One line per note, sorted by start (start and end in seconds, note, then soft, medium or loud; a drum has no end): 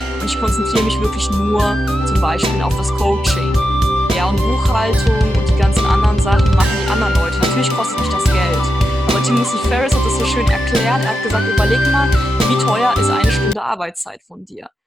0.00 0.72 C2 medium
0.00 0.20 C3 medium
0.00 0.17 G3 medium
0.00 0.47 G3 soft
0.00 0.18 B3 medium
0.00 0.19 D4 medium
0.00 0.20 G4 medium
0.00 0.23 F6 medium
0.18 0.34 G3 soft
0.18 0.34 B3 soft
0.18 0.33 D4 medium
0.18 0.31 G4 medium
0.18 0.78 E6 medium
0.18 closed hi-hat medium
0.33 0.62 B3 soft
0.33 0.61 D4 soft
0.33 0.59 G4 soft
0.47 2.16 G3 medium
0.47 kick medium
0.47 closed hi-hat medium
0.60 0.74 B3 soft
0.60 0.75 D4 soft
0.60 0.75 G4 soft
0.74 1.28 C2 medium
0.74 1.03 C3 medium
0.74 1.01 G3 medium
0.74 1.03 B3 medium
0.74 1.04 D4 medium
0.74 1.05 G4 medium
0.74 1.05 C6 medium
0.74 snare medium
0.74 closed hi-hat medium
1.03 1.17 G3 soft
1.03 1.17 B3 medium
1.03 1.16 D4 medium
1.03 1.14 G4 medium
1.03 1.58 D6 medium
1.03 kick medium
1.03 closed hi-hat medium
1.15 1.45 B3 soft
1.15 1.44 D4 soft
1.15 1.43 G4 soft
1.32 1.58 D2 medium
1.32 1.57 B4 soft
1.32 closed hi-hat medium
1.44 1.58 B3 soft
1.44 1.58 D4 soft
1.44 1.58 G4 soft
1.57 2.39 C2 medium
1.57 1.87 C3 medium
1.57 1.84 G3 medium
1.57 1.86 B3 medium
1.57 1.87 D4 medium
1.57 1.88 G4 medium
1.57 1.63 A6 medium
1.57 kick medium
1.57 closed hi-hat medium
1.62 1.89 G6 medium
1.85 2.01 G3 medium
1.85 2.01 B3 medium
1.85 2.00 D4 medium
1.85 1.99 G4 medium
1.85 1.99 D#6 medium
1.85 closed hi-hat medium
1.99 2.30 B3 soft
1.99 2.28 D4 soft
1.99 2.26 G4 soft
1.99 2.45 E6 medium
2.15 4.94 G3 medium
2.15 kick medium
2.15 closed hi-hat medium
2.28 2.42 B3 soft
2.28 2.42 D4 soft
2.28 2.43 G4 soft
2.42 2.95 C2 medium
2.42 2.71 C3 medium
2.42 2.69 G3 medium
2.42 2.71 B3 medium
2.42 2.71 D4 medium
2.42 2.72 G4 medium
2.42 2.48 B5 medium
2.42 snare medium
2.42 closed hi-hat medium
2.47 2.71 A5 medium
2.70 2.85 G3 soft
2.70 2.85 B3 medium
2.70 2.84 D4 medium
2.70 2.82 G4 medium
2.70 2.89 B5 medium
2.70 kick medium
2.70 closed hi-hat medium
2.83 3.14 B3 soft
2.83 3.12 D4 soft
2.83 3.11 G4 medium
2.88 2.94 D6 medium
2.93 3.06 B5 medium
2.98 3.25 D2 medium
2.98 3.24 B4 medium
2.98 closed hi-hat medium
3.05 3.11 A5 medium
3.10 3.25 D4 soft
3.10 3.26 G4 medium
3.10 3.28 B5 medium
3.15 3.26 B3 soft
3.25 4.90 C2 medium
3.25 4.06 C2 medium
3.25 3.54 C3 medium
3.25 4.90 C3 medium
3.25 3.52 G3 medium
3.25 3.53 G3 medium
3.25 3.53 C4 medium
3.25 3.53 D4 medium
3.25 3.54 D4 medium
3.25 6.56 G4 medium
3.25 3.55 G4 medium
3.25 3.53 C5 medium
3.25 6.57 D5 medium
3.25 3.54 D5 medium
3.25 6.56 C6 medium
3.25 3.31 G6 medium
3.25 kick medium
3.25 closed hi-hat medium
3.25 tambourine medium
3.30 3.54 E6 loud
3.53 3.68 G3 medium
3.53 3.81 G3 medium
3.53 3.69 C4 medium
3.53 3.81 D4 medium
3.53 3.68 D4 medium
3.53 3.66 G4 medium
3.53 3.81 C5 medium
3.53 3.81 D5 medium
3.53 4.07 D6 loud
3.53 kick medium
3.53 closed hi-hat medium
3.53 tambourine soft
3.67 3.97 C4 soft
3.67 3.96 D4 medium
3.67 3.94 G4 medium
3.82 4.09 G3 medium
3.82 4.09 D4 medium
3.82 4.09 C5 medium
3.82 4.09 D5 medium
3.82 kick medium
3.82 closed hi-hat medium
3.96 4.09 C4 soft
3.96 4.09 D4 soft
3.96 4.10 G4 medium
4.09 4.62 C2 medium
4.09 4.38 C3 medium
4.09 4.35 G3 medium
4.09 4.37 G3 medium
4.09 4.36 C4 medium
4.09 4.37 D4 medium
4.09 4.38 G4 medium
4.09 4.37 C5 medium
4.09 4.37 D5 medium
4.09 4.37 B5 medium
4.09 kick medium
4.09 snare loud
4.09 closed hi-hat medium
4.09 tambourine medium
4.24 tambourine soft
4.36 4.51 G3 medium
4.36 4.65 G3 medium
4.36 4.52 C4 medium
4.36 4.51 D4 medium
4.36 4.65 D4 medium
4.36 4.50 G4 medium
4.36 4.65 C5 medium
4.36 4.65 D5 medium
4.36 4.95 C6 medium
4.36 kick medium
4.36 closed hi-hat medium
4.36 tambourine soft
4.51 4.80 C4 soft
4.51 4.79 D4 medium
4.51 4.78 G4 medium
4.51 tambourine soft
4.65 4.91 G2 loud
4.65 4.92 G3 medium
4.65 4.92 D4 medium
4.65 4.92 C5 medium
4.65 4.92 D5 medium
4.65 kick medium
4.65 closed hi-hat medium
4.65 tambourine soft
4.79 4.92 C4 soft
4.79 4.93 D4 soft
4.79 4.93 G4 medium
4.92 5.73 C2 medium
4.92 6.56 C2 medium
4.92 5.21 C3 medium
4.92 6.56 C3 medium
4.92 5.19 G3 medium
4.92 5.20 G3 medium
4.92 5.20 C4 medium
4.92 5.20 D4 medium
4.92 5.21 D4 medium
4.92 5.22 G4 medium
4.92 5.20 C5 medium
4.92 5.20 D5 medium
4.92 4.98 A6 medium
4.92 kick medium
4.92 tambourine medium
4.97 5.22 G6 medium
5.07 kick loud
5.21 5.35 G3 medium
5.21 5.48 G3 medium
5.21 5.35 C4 medium
5.21 5.48 D4 medium
5.21 5.34 D4 medium
5.21 5.33 G4 medium
5.21 5.48 C5 medium
5.21 5.48 D5 medium
5.21 kick loud
5.21 tambourine soft
5.34 5.63 C4 medium
5.34 5.62 D4 medium
5.34 5.60 G4 medium
5.34 kick loud
5.48 5.76 G3 medium
5.48 5.76 D4 medium
5.48 5.76 C5 medium
5.48 5.76 D5 medium
5.48 kick loud
5.48 tambourine soft
5.61 5.76 C4 soft
5.61 5.77 D4 soft
5.61 5.76 G4 medium
5.61 kick loud
5.76 6.28 C2 loud
5.76 6.04 C3 medium
5.76 6.02 G3 medium
5.76 6.03 G3 medium
5.76 6.04 C4 medium
5.76 6.03 D4 medium
5.76 6.05 D4 medium
5.76 6.05 G4 medium
5.76 6.03 C5 medium
5.76 6.03 D5 medium
5.76 6.02 D6 loud
5.76 kick loud
5.76 snare loud
5.76 tambourine medium
5.90 kick loud
6.04 6.18 G3 medium
6.04 6.30 G3 medium
6.04 6.19 C4 medium
6.04 6.30 D4 medium
6.04 6.17 D4 medium
6.04 6.16 G4 medium
6.04 6.31 C5 medium
6.04 6.31 D5 medium
6.04 kick loud
6.17 6.46 C4 medium
6.17 6.45 D4 medium
6.17 6.43 G4 medium
6.17 kick loud
6.32 6.58 G2 medium
6.32 6.58 G3 medium
6.32 6.58 D4 medium
6.32 6.59 C5 medium
6.32 6.59 D5 loud
6.32 6.38 G6 medium
6.32 kick loud
6.37 6.62 E6 loud
6.37 kick loud
6.44 6.60 C4 medium
6.44 6.59 D4 medium
6.44 6.59 G4 medium
6.44 kick loud
6.44 tambourine soft
6.53 kick loud
6.59 7.39 C2 medium
6.59 8.22 C2 medium
6.59 6.87 C3 medium
6.59 8.22 C3 medium
6.59 6.87 G3 medium
6.59 6.86 G3 medium
6.59 6.86 B3 medium
6.59 6.88 B3 medium
6.59 6.86 D4 medium
6.59 13.53 G4 medium
6.59 6.85 G4 medium
6.59 6.86 B4 medium
6.59 13.53 D5 medium
6.59 6.87 D5 loud
6.59 9.88 B5 medium
6.59 6.66 A6 medium
6.59 kick loud
6.59 crash loud
6.59 tambourine loud
6.65 6.88 G6 medium
6.75 tambourine soft
6.86 7.14 G3 medium
6.86 7.14 B3 medium
6.86 7.13 B3 soft
6.86 7.14 D4 medium
6.86 7.14 G4 medium
6.86 7.14 B4 medium
6.86 7.15 D5 medium
6.86 7.44 F6 loud
6.86 ride medium
6.86 tambourine soft
7.13 7.42 G3 medium
7.13 7.42 B3 medium
7.13 7.41 D4 medium
7.13 7.42 D4 medium
7.13 7.41 G4 medium
7.13 7.42 B4 medium
7.13 7.42 D5 medium
7.13 kick medium
7.13 ride medium
7.42 7.69 C3 medium
7.42 7.71 C3 medium
7.42 7.69 G3 medium
7.42 7.69 B3 medium
7.42 7.70 D4 medium
7.42 7.69 D4 medium
7.42 7.70 G4 medium
7.42 7.70 B4 medium
7.42 7.70 D5 medium
7.42 7.73 E6 medium
7.42 snare loud
7.42 ride medium
7.42 tambourine loud
7.70 7.98 G3 medium
7.70 7.96 G3 medium
7.70 7.97 B3 medium
7.70 7.98 B3 medium
7.70 7.97 D4 medium
7.70 7.96 G4 medium
7.70 7.97 B4 medium
7.70 7.97 D5 medium
7.70 7.89 D6 medium
7.70 ride medium
7.70 tambourine soft
7.88 7.94 E6 medium
7.93 8.25 G4 medium
7.93 8.06 D6 medium
7.98 8.11 D2 loud
7.98 8.24 G3 medium
7.98 8.25 B3 medium
7.98 8.24 D4 medium
7.98 8.25 D4 medium
7.98 8.24 B4 medium
7.98 8.24 D5 medium
7.98 ride medium
8.05 8.11 C6 medium
8.10 8.26 D6 medium
8.25 9.05 C2 loud
8.25 9.88 C2 medium
8.25 8.53 C3 medium
8.25 9.88 C3 medium
8.25 8.53 G3 medium
8.25 8.51 G3 medium
8.25 8.53 B3 medium
8.25 8.51 B3 medium
8.25 8.51 D4 medium
8.25 8.52 D4 medium
8.25 8.50 G4 medium
8.25 8.51 B4 medium
8.25 8.52 D5 medium
8.25 8.33 G6 medium
8.25 kick loud
8.25 ride medium
8.25 tambourine medium
8.32 8.55 E6 loud
8.40 tambourine soft
8.52 8.78 G3 medium
8.52 8.79 B3 medium
8.52 8.79 B3 soft
8.52 8.78 D4 medium
8.52 8.80 D4 medium
8.52 8.80 G4 medium
8.52 8.79 B4 medium
8.52 8.79 D5 medium
8.52 8.61 E6 loud
8.52 ride medium
8.52 tambourine soft
8.60 9.10 D6 loud
8.80 9.08 G3 medium
8.80 9.07 G3 medium
8.80 9.07 B3 medium
8.80 9.08 B3 medium
8.80 9.07 D4 medium
8.80 9.08 D4 medium
8.80 9.07 G4 medium
8.80 9.07 B4 medium
8.80 9.07 D5 medium
8.80 kick loud
8.80 ride medium
9.08 9.35 C3 loud
9.08 9.37 C3 medium
9.08 9.34 G3 medium
9.08 9.35 G3 medium
9.08 9.34 B3 medium
9.08 9.36 B3 medium
9.08 9.34 D4 medium
9.08 9.37 D4 medium
9.08 9.36 G4 medium
9.08 9.35 B4 medium
9.08 9.35 D5 medium
9.08 9.29 D6 loud
9.08 snare loud
9.08 ride medium
9.08 tambourine medium
9.28 9.46 D6 loud
9.28 9.32 E6 medium
9.36 9.61 G3 medium
9.36 9.64 G3 medium
9.36 9.62 B3 medium
9.36 9.65 B3 medium
9.36 9.62 D4 medium
9.36 9.64 D4 medium
9.36 9.62 G4 medium
9.36 9.62 B4 medium
9.36 9.62 D5 medium
9.36 ride medium
9.36 tambourine soft
9.45 9.49 C6 medium
9.45 9.68 D6 loud
9.63 9.77 D2 loud
9.63 9.89 G3 medium
9.63 9.90 B3 medium
9.63 9.93 B3 soft
9.63 9.90 D4 medium
9.63 9.92 D4 medium
9.63 9.91 G4 medium
9.63 9.90 B4 medium
9.63 9.89 D5 medium
9.63 ride medium
9.90 11.53 C2 medium
9.90 10.71 C2 medium
9.90 11.53 C3 medium
9.90 10.20 C3 medium
9.90 10.17 G3 medium
9.90 10.20 G3 medium
9.90 10.17 C4 medium
9.90 10.20 C4 medium
9.90 10.18 D4 medium
9.90 10.20 D4 medium
9.90 10.18 C5 medium
9.90 10.18 D5 medium
9.90 13.20 C6 medium
9.90 9.97 D6 medium
9.90 kick loud
9.90 ride medium
9.90 tambourine medium
9.95 10.18 G4 medium
9.95 10.18 C6 loud
10.06 tambourine soft
10.19 10.45 G3 medium
10.19 10.45 C4 medium
10.19 10.47 C4 medium
10.19 10.45 D4 medium
10.19 10.48 D4 medium
10.19 10.47 G4 medium
10.19 10.46 C5 medium
10.19 10.46 D5 medium
10.19 10.26 D6 medium
10.19 ride medium
10.19 tambourine soft
10.25 10.51 C6 loud
10.47 10.73 G3 medium
10.47 10.75 G3 medium
10.47 10.73 C4 medium
10.47 10.76 C4 medium
10.47 10.73 D4 medium
10.47 10.75 D4 medium
10.47 10.75 G4 medium
10.47 10.73 C5 medium
10.47 10.73 D5 medium
10.47 10.54 B6 medium
10.47 kick medium
10.47 ride medium
10.53 10.78 A6 loud
10.74 11.01 C3 loud
10.74 11.04 C3 medium
10.74 11.01 G3 medium
10.74 11.02 G3 medium
10.74 11.01 C4 medium
10.74 11.03 C4 medium
10.74 11.01 D4 medium
10.74 11.03 D4 medium
10.74 11.03 G4 medium
10.74 11.01 C5 medium
10.74 11.01 D5 medium
10.74 11.07 G6 loud
10.74 snare loud
10.74 ride medium
10.74 tambourine loud
11.02 11.28 G3 medium
11.02 11.31 G3 medium
11.02 11.28 C4 medium
11.02 11.31 C4 medium
11.02 11.29 D4 medium
11.02 11.31 D4 medium
11.02 11.30 G4 medium
11.02 11.29 C5 medium
11.02 11.29 D5 medium
11.02 11.31 A6 medium
11.02 ride medium
11.02 tambourine soft
11.30 11.43 G2 loud
11.30 11.56 G3 medium
11.30 11.56 C4 medium
11.30 11.58 C4 medium
11.30 11.56 D4 medium
11.30 11.58 D4 medium
11.30 11.58 G4 medium
11.30 11.56 C5 medium
11.30 11.57 D5 medium
11.30 12.16 G6 loud
11.30 ride medium
11.57 13.20 C2 medium
11.57 12.37 C2 loud
11.57 13.20 C3 medium
11.57 11.86 C3 medium
11.57 11.84 G3 medium
11.57 11.86 G3 medium
11.57 11.84 C4 medium
11.57 11.86 C4 medium
11.57 11.84 D4 medium
11.57 11.86 D4 medium
11.57 11.84 G4 medium
11.57 11.84 C5 medium
11.57 11.84 D5 medium
11.57 kick loud
11.57 ride medium
11.57 tambourine loud
11.72 tambourine soft
11.85 12.11 G3 medium
11.85 12.12 C4 medium
11.85 12.13 C4 soft
11.85 12.12 D4 medium
11.85 12.14 D4 soft
11.85 12.13 G4 medium
11.85 12.12 C5 medium
11.85 12.12 D5 medium
11.85 ride medium
11.85 tambourine soft
12.12 12.39 G3 medium
12.12 12.41 G3 medium
12.12 12.39 C4 medium
12.12 12.41 C4 medium
12.12 12.40 D4 medium
12.12 12.41 D4 medium
12.12 12.41 G4 medium
12.12 12.39 C5 medium
12.12 12.40 D5 medium
12.12 12.43 E6 loud
12.12 kick medium
12.12 ride medium
12.40 12.67 C3 loud
12.40 12.70 C3 medium
12.40 12.67 G3 medium
12.40 12.67 C4 medium
12.40 12.68 C4 medium
12.40 12.67 D4 medium
12.40 12.69 D4 medium
12.40 12.69 G4 medium
12.40 12.68 C5 medium
12.40 12.68 D5 medium
12.40 12.60 D6 loud
12.40 snare loud
12.40 ride medium
12.40 tambourine loud
12.59 12.64 E6 medium
12.63 12.77 D6 loud
12.68 12.96 G3 medium
12.68 12.95 G3 medium
12.68 12.97 C4 medium
12.68 12.95 C4 medium
12.68 12.95 D4 medium
12.68 12.96 D4 medium
12.68 12.95 G4 medium
12.68 12.95 C5 medium
12.68 12.95 D5 medium
12.68 ride medium
12.76 12.81 C6 medium
12.80 12.97 D6 loud
12.80 tambourine soft
12.96 13.09 G2 loud
12.96 13.23 G3 medium
12.96 13.23 C4 medium
12.96 13.25 C4 soft
12.96 13.23 D4 medium
12.96 13.24 D4 medium
12.96 13.24 G4 medium
12.96 13.23 C5 medium
12.96 13.23 D5 medium
12.96 13.24 E6 loud
12.96 ride medium
13.10 tambourine soft
13.24 13.53 C2 medium
13.24 13.52 C3 medium
13.24 13.53 C3 medium
13.24 13.52 G3 medium
13.24 13.50 G3 medium
13.24 13.50 B3 medium
13.24 13.52 B3 medium
13.24 13.50 D4 medium
13.24 13.52 D4 medium
13.24 13.50 G4 medium
13.24 13.51 B4 medium
13.24 13.51 D5 loud
13.24 13.53 B5 medium
13.24 13.31 A6 medium
13.24 kick loud
13.24 ride medium
13.24 tambourine medium
13.30 13.50 G6 loud
13.38 tambourine soft